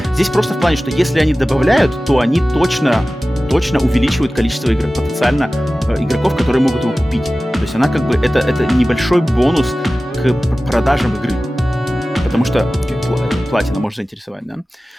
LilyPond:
<<
  \new Staff \with { instrumentName = "Alto saxophone" } { \time 4/4 \key b \minor \tempo 4 = 104 fis'4. a'8 r8 fis'4. | fis'4. a'2~ a'8 | a'4. cis''8 r8 b'4. | a'4. fis'2~ fis'8 |
fis'4. a'8 r8 fis'4. | fis'4. a'2~ a'8 | }
  \new Staff \with { instrumentName = "Analog synth pad" } { \time 4/4 \key b \minor << { <b cis' d' cis''>1~ | <b cis' d' cis''>1 | <a d' e' e''>1~ | <a d' e' e''>1 |
<b cis' cis''>1~ | <b cis' cis''>1 | } \\ { fis'1~ | fis'1~ | fis'1~ | fis'1~ |
fis'1 | e'1 | } >> }
  \new Staff \with { instrumentName = "Synth arpeggio sound" } { \clef bass \time 4/4 \key b \minor b,16 cis16 r16 d16 b,16 cis16 r16 d16 b,16 cis16 r16 d16 b,16 cis16 r16 d16 | b,16 cis16 r16 d16 b,16 cis16 r16 d16 b,16 cis16 r16 d16 b,16 cis16 r16 d16 | a,16 d16 r16 e16 a,16 d16 r16 e16 a,16 d16 r16 e16 a,16 d16 r16 e16 | a,16 d16 r16 e16 a,16 d16 r16 e16 a,16 d16 r16 e16 a,16 d16 r16 e16 |
b,16 cis16 r16 d16 b,16 cis16 r16 d16 b,16 cis16 r16 d16 b,16 cis16 r16 d16 | b,16 cis16 r16 d16 b,16 cis16 r16 d16 b,16 cis16 r16 d16 b,16 cis16 r16 d16 | }
  \new Staff \with { instrumentName = "Analog synth bass" } { \clef bass \time 4/4 \key b \minor b,,8 b,,16 r16 b,,16 r16 b,,8 b,,16 b,,16 b,,8 b,,16 r16 b,,16 r16 | b,,8 b,,16 r16 b,,16 r16 b,,8 b,,16 b,,16 b,,8 b,,16 r16 b,,16 r16 | d,8 d,16 r16 d,16 r16 d,8 d,16 d,16 d,8 d,16 r16 d,16 r16 | d,8 d,16 r16 d,16 r16 d,8 d,16 d,16 d,8 d,8 a,,16 r16 |
b,,8 b,,16 r16 b,,16 r16 b,,8 b,,16 b,,16 b,,8 b,,16 r16 b,,16 r16 | b,,8 b,,16 r16 b,,16 r16 b,,8 b,,16 b,,16 b,,8 b,,16 r16 b,,16 r16 | }
  \new DrumStaff \with { instrumentName = "Drums" } \drummode { \time 4/4 <hh bd>16 hh16 hh16 hh16 <hh bd sn>16 hh16 hh16 hh16 <hh bd>16 hh16 hh16 hh16 <hh bd sn>16 hh16 hh16 hh16 | <hh bd>16 hh16 hh16 hh16 <hh bd sn>16 <hh sn>16 hh16 hh16 <hh bd>16 hh16 hh16 hh16 <hh bd sn>16 hh16 hh16 hh16 | <hh bd>16 hh16 hh16 hh16 <hh bd sn>16 hh16 hh16 hh16 <hh bd>16 hh16 hh16 hh16 <hh bd sn>16 hh16 hh16 hh16 | <hh bd>16 hh16 hh16 hh16 <hh bd sn>16 <hh sn>16 hh16 hh16 <hh bd>16 hh16 hh16 hh16 <hh bd sn>16 hh16 hh16 hh16 |
<hh bd>16 hh16 hh16 hh16 <hh bd sn>16 hh16 hh16 hh16 <hh bd>16 hh16 hh16 hh16 <hh bd sn>16 hh16 hh16 hh16 | <hh bd>16 hh16 hh16 hh16 <hh bd sn>16 <hh sn>16 hh16 hh16 <hh bd>16 hh16 hh16 hh16 <hh bd sn>16 hh16 hh16 hh16 | }
>>